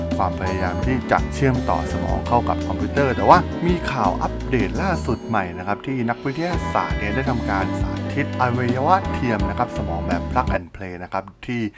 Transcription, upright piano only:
0, 0, Header, 1, 2, 480
1, 0, Start_track
1, 0, Key_signature, 1, "minor"
1, 0, Tempo, 714286
1, 557, Time_signature, 4, 2, 24, 8
1, 7106, End_track
2, 0, Start_track
2, 0, Title_t, "Upright piano"
2, 0, Program_c, 0, 0
2, 0, Control_c, 0, 64, 127
2, 0, Note_on_c, 0, 52, 73
2, 0, Note_on_c, 0, 55, 66
2, 0, Note_on_c, 0, 59, 63
2, 0, Note_on_c, 0, 62, 80
2, 274, Note_off_c, 0, 52, 0
2, 285, Note_off_c, 0, 55, 0
2, 297, Note_off_c, 0, 59, 0
2, 299, Note_on_c, 0, 52, 88
2, 307, Note_off_c, 0, 62, 0
2, 310, Note_on_c, 0, 55, 81
2, 321, Note_on_c, 0, 59, 78
2, 331, Note_on_c, 0, 62, 98
2, 520, Note_off_c, 0, 52, 0
2, 525, Note_on_c, 0, 54, 78
2, 526, Note_off_c, 0, 55, 0
2, 531, Note_off_c, 0, 59, 0
2, 537, Note_off_c, 0, 62, 0
2, 546, Note_on_c, 0, 57, 70
2, 567, Control_c, 0, 64, 0
2, 568, Note_on_c, 0, 60, 69
2, 591, Note_on_c, 0, 62, 89
2, 693, Control_c, 0, 64, 127
2, 1233, Note_off_c, 0, 54, 0
2, 1243, Note_on_c, 0, 54, 74
2, 1244, Note_off_c, 0, 57, 0
2, 1255, Note_off_c, 0, 60, 0
2, 1264, Note_on_c, 0, 57, 71
2, 1266, Note_off_c, 0, 62, 0
2, 1287, Note_on_c, 0, 60, 67
2, 1308, Note_on_c, 0, 62, 79
2, 2193, Note_off_c, 0, 54, 0
2, 2203, Note_off_c, 0, 57, 0
2, 2215, Note_off_c, 0, 60, 0
2, 2218, Note_on_c, 0, 54, 82
2, 2225, Note_off_c, 0, 62, 0
2, 2230, Note_on_c, 0, 57, 79
2, 2240, Note_on_c, 0, 60, 84
2, 2253, Note_on_c, 0, 50, 95
2, 2437, Note_off_c, 0, 54, 0
2, 2446, Note_off_c, 0, 57, 0
2, 2447, Note_on_c, 0, 54, 80
2, 2451, Note_off_c, 0, 60, 0
2, 2457, Note_off_c, 0, 50, 0
2, 2468, Note_on_c, 0, 57, 78
2, 2486, Control_c, 0, 64, 0
2, 2491, Note_on_c, 0, 59, 74
2, 2511, Note_on_c, 0, 63, 87
2, 2592, Control_c, 0, 64, 127
2, 3155, Note_off_c, 0, 54, 0
2, 3165, Note_off_c, 0, 57, 0
2, 3167, Note_on_c, 0, 54, 72
2, 3177, Note_off_c, 0, 59, 0
2, 3187, Note_off_c, 0, 63, 0
2, 3189, Note_on_c, 0, 57, 63
2, 3210, Note_on_c, 0, 59, 66
2, 3231, Note_on_c, 0, 63, 75
2, 3422, Note_off_c, 0, 54, 0
2, 3433, Note_off_c, 0, 57, 0
2, 3443, Note_off_c, 0, 59, 0
2, 3454, Note_off_c, 0, 63, 0
2, 4369, Note_on_c, 0, 52, 84
2, 4390, Note_on_c, 0, 55, 70
2, 4406, Control_c, 0, 64, 0
2, 4413, Note_on_c, 0, 59, 70
2, 4433, Note_on_c, 0, 62, 82
2, 4533, Control_c, 0, 64, 127
2, 5076, Note_off_c, 0, 52, 0
2, 5086, Note_off_c, 0, 55, 0
2, 5087, Note_on_c, 0, 52, 73
2, 5097, Note_off_c, 0, 59, 0
2, 5108, Note_off_c, 0, 62, 0
2, 5111, Note_on_c, 0, 55, 68
2, 5131, Note_on_c, 0, 59, 69
2, 5153, Note_on_c, 0, 62, 78
2, 6035, Note_off_c, 0, 52, 0
2, 6047, Note_off_c, 0, 55, 0
2, 6056, Note_off_c, 0, 59, 0
2, 6064, Note_on_c, 0, 52, 90
2, 6068, Note_off_c, 0, 62, 0
2, 6075, Note_on_c, 0, 55, 80
2, 6086, Note_on_c, 0, 59, 82
2, 6096, Note_on_c, 0, 62, 100
2, 6279, Note_off_c, 0, 52, 0
2, 6289, Note_off_c, 0, 55, 0
2, 6289, Note_on_c, 0, 52, 78
2, 6294, Note_off_c, 0, 59, 0
2, 6299, Note_off_c, 0, 62, 0
2, 6311, Note_on_c, 0, 55, 68
2, 6333, Note_on_c, 0, 59, 76
2, 6355, Note_on_c, 0, 62, 86
2, 6996, Note_off_c, 0, 52, 0
2, 7007, Note_off_c, 0, 55, 0
2, 7011, Note_on_c, 0, 52, 73
2, 7018, Note_off_c, 0, 59, 0
2, 7028, Note_off_c, 0, 62, 0
2, 7033, Note_on_c, 0, 55, 66
2, 7053, Note_on_c, 0, 59, 69
2, 7074, Note_on_c, 0, 62, 80
2, 7106, Note_off_c, 0, 52, 0
2, 7106, Note_off_c, 0, 55, 0
2, 7106, Note_off_c, 0, 59, 0
2, 7106, Note_off_c, 0, 62, 0
2, 7106, End_track
0, 0, End_of_file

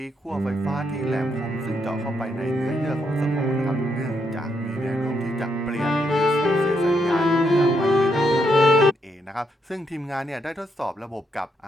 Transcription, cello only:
0, 0, Header, 1, 2, 480
1, 0, Start_track
1, 0, Key_signature, -2, "minor"
1, 0, Tempo, 689655
1, 205, Time_signature, 4, 2, 24, 8
1, 2601, Tempo, 676437
1, 6272, End_track
2, 0, Start_track
2, 0, Title_t, "Cello"
2, 0, Program_c, 0, 42
2, 205, Note_on_c, 0, 43, 65
2, 447, Note_on_c, 0, 50, 59
2, 457, Note_off_c, 0, 43, 0
2, 683, Note_off_c, 0, 50, 0
2, 687, Note_on_c, 0, 48, 62
2, 919, Note_off_c, 0, 48, 0
2, 923, Note_on_c, 0, 46, 57
2, 1166, Note_on_c, 0, 45, 63
2, 1176, Note_off_c, 0, 46, 0
2, 1398, Note_on_c, 0, 46, 60
2, 1408, Note_off_c, 0, 45, 0
2, 1639, Note_off_c, 0, 46, 0
2, 1644, Note_on_c, 0, 48, 66
2, 1883, Note_on_c, 0, 51, 65
2, 1893, Note_off_c, 0, 48, 0
2, 2120, Note_off_c, 0, 51, 0
2, 2124, Note_on_c, 0, 50, 68
2, 2364, Note_on_c, 0, 48, 63
2, 2375, Note_off_c, 0, 50, 0
2, 2599, Note_on_c, 0, 46, 62
2, 2610, Note_off_c, 0, 48, 0
2, 2842, Note_on_c, 0, 45, 63
2, 2853, Note_off_c, 0, 46, 0
2, 3078, Note_off_c, 0, 45, 0
2, 3083, Note_on_c, 0, 46, 60
2, 3328, Note_on_c, 0, 48, 67
2, 3339, Note_off_c, 0, 46, 0
2, 3568, Note_on_c, 0, 46, 68
2, 3578, Note_off_c, 0, 48, 0
2, 4048, Note_off_c, 0, 46, 0
2, 4052, Note_on_c, 0, 50, 63
2, 4524, Note_on_c, 0, 53, 60
2, 4534, Note_off_c, 0, 50, 0
2, 5004, Note_on_c, 0, 52, 61
2, 5014, Note_off_c, 0, 53, 0
2, 5243, Note_on_c, 0, 50, 63
2, 5254, Note_off_c, 0, 52, 0
2, 5365, Note_on_c, 0, 48, 58
2, 5376, Note_off_c, 0, 50, 0
2, 5477, Note_off_c, 0, 48, 0
2, 5482, Note_on_c, 0, 46, 66
2, 5716, Note_off_c, 0, 46, 0
2, 5721, Note_on_c, 0, 50, 65
2, 5769, Note_off_c, 0, 50, 0
2, 5844, Note_on_c, 0, 48, 61
2, 5891, Note_off_c, 0, 48, 0
2, 5960, Note_on_c, 0, 49, 68
2, 6196, Note_off_c, 0, 49, 0
2, 6204, Note_on_c, 0, 50, 60
2, 6272, Note_off_c, 0, 50, 0
2, 6272, End_track
0, 0, End_of_file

